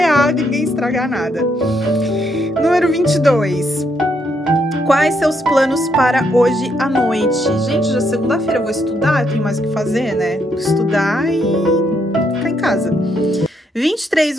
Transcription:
0.00 0.12 E3 soft
0.00 0.20 B3 soft
0.00 0.19 G4 soft
0.00 0.19 B4 soft
0.00 0.19 C#5 medium
0.00 0.14 D5 medium
0.00 0.16 E5 medium
0.14 1.59 B2 medium
0.14 1.14 D5 medium
0.41 0.81 A3 soft
0.66 1.05 F#4 soft
0.91 1.30 B3 soft
1.14 1.53 A4 soft
1.39 1.63 B3 soft
1.39 1.63 B4 medium
1.61 3.02 A2 medium
1.61 1.86 C#5 medium
1.85 2.25 A3 soft
1.85 2.57 D5 medium
2.08 2.48 G4 soft
2.33 2.72 E4 soft
2.56 2.97 A4 soft
2.56 3.06 E5 medium
2.82 3.07 E4 soft
3.04 4.45 D3 medium
3.04 4.01 D5 medium
3.29 3.68 D4 soft
3.52 3.91 A4 soft
3.76 4.16 D4 soft
4.00 4.40 F#4 soft
4.00 4.49 F#5 medium
4.25 4.49 D4 soft
4.46 5.92 E3 medium
4.46 5.46 G5 medium
4.72 5.13 D4 soft
4.98 5.38 G4 soft
5.22 5.62 E5 soft
5.46 5.87 D5 soft
5.46 5.96 B5 medium
5.71 5.97 E4 soft
5.94 7.42 B2 medium
5.94 6.95 A5 medium
6.20 6.61 F#3 medium
6.46 6.87 F#4 medium
6.71 7.12 D4 soft
6.95 7.37 F#4 medium
6.95 7.21 F#5 medium
7.21 7.47 D4 soft
7.21 7.46 B4 medium
7.45 8.99 A2 medium
7.45 7.71 C#5 medium
7.70 8.12 A3 soft
7.70 8.48 D5 medium
7.97 8.38 G4 soft
8.23 8.65 E4 soft
8.48 8.92 A4 soft
8.48 9.02 E5 medium
8.75 9.03 E4 soft
9.01 10.61 D3 soft
9.01 10.38 C#5 medium
9.30 9.74 A3 soft
9.57 10.01 A4 soft
9.86 10.28 F#4 soft
10.11 10.55 A4 medium
10.40 10.50 F#4 soft
10.52 10.65 F#4 soft
10.65 12.13 E3 medium
10.65 11.29 G4 medium
10.93 11.33 D4 soft
11.18 11.57 E4 soft
11.27 11.41 A4 medium
11.41 11.82 G3 soft
11.41 11.54 B4 medium
11.54 11.66 C#5 medium
11.65 12.06 E4 soft
11.65 12.15 B4 medium
11.92 12.16 G3 soft
12.14 13.46 B2 medium
12.14 12.65 E5 medium
12.41 12.82 D4 soft
12.65 13.07 A3 soft
12.65 13.16 D5 medium
12.91 13.32 F#3 soft
13.16 13.46 D4 soft
13.16 13.41 A4 medium
13.41 13.46 F#3 soft
13.41 13.46 B4 medium

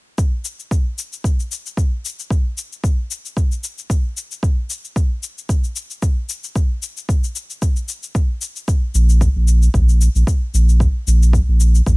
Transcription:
0.18 kick medium
0.18 cabasa soft
0.45 cabasa medium
0.59 cabasa soft
0.71 kick medium
0.71 cabasa soft
0.98 cabasa medium
1.13 cabasa soft
1.24 kick medium
1.24 cabasa soft
1.40 cabasa soft
1.52 cabasa medium
1.66 cabasa soft
1.77 kick medium
1.77 cabasa soft
2.05 cabasa medium
2.19 cabasa soft
2.30 kick loud
2.30 cabasa soft
2.58 cabasa medium
2.72 cabasa soft
2.84 kick loud
2.84 cabasa soft
3.11 cabasa medium
3.25 cabasa soft
3.37 kick medium
3.37 cabasa soft
3.52 cabasa soft
3.64 cabasa medium
3.78 cabasa soft
3.90 kick medium
3.90 cabasa soft
4.17 cabasa medium
4.31 cabasa soft
4.43 kick loud
4.43 cabasa soft
4.70 cabasa medium
4.85 cabasa soft
4.96 kick loud
4.96 cabasa soft
5.23 cabasa medium
5.38 cabasa soft
5.49 kick medium
5.49 cabasa soft
5.64 cabasa soft
5.76 cabasa medium
5.90 cabasa soft
6.02 kick medium
6.02 cabasa soft
6.29 cabasa medium
6.44 cabasa soft
6.56 kick loud
6.56 cabasa soft
6.83 cabasa medium
6.97 cabasa soft
7.09 kick loud
7.09 cabasa soft
7.24 cabasa soft
7.36 cabasa medium
7.50 cabasa soft
7.62 kick medium
7.62 cabasa soft
7.76 cabasa soft
7.89 cabasa medium
8.03 cabasa soft
8.15 kick loud
8.15 cabasa soft
8.41 cabasa medium
8.56 cabasa soft
8.68 kick loud
8.68 cabasa soft
8.94 9.29 A#1 loud
8.94 cabasa medium
9.10 cabasa soft
9.21 kick medium
9.21 cabasa soft
9.35 9.68 A#1 medium
9.48 cabasa medium
9.63 cabasa soft
9.74 10.08 A#1 medium
9.74 kick medium
9.74 cabasa soft
9.89 cabasa soft
10.01 cabasa medium
10.15 10.24 A#1 medium
10.15 cabasa soft
10.27 kick loud
10.27 cabasa soft
10.54 10.88 A#1 medium
10.54 cabasa medium
10.69 cabasa soft
10.80 kick loud
10.80 cabasa soft
11.07 11.41 A#1 loud
11.07 cabasa medium
11.23 cabasa soft
11.33 kick medium
11.33 cabasa soft
11.48 11.81 A#1 medium
11.60 cabasa medium
11.75 cabasa soft
11.86 11.97 A#1 medium
11.86 kick medium
11.86 cabasa soft

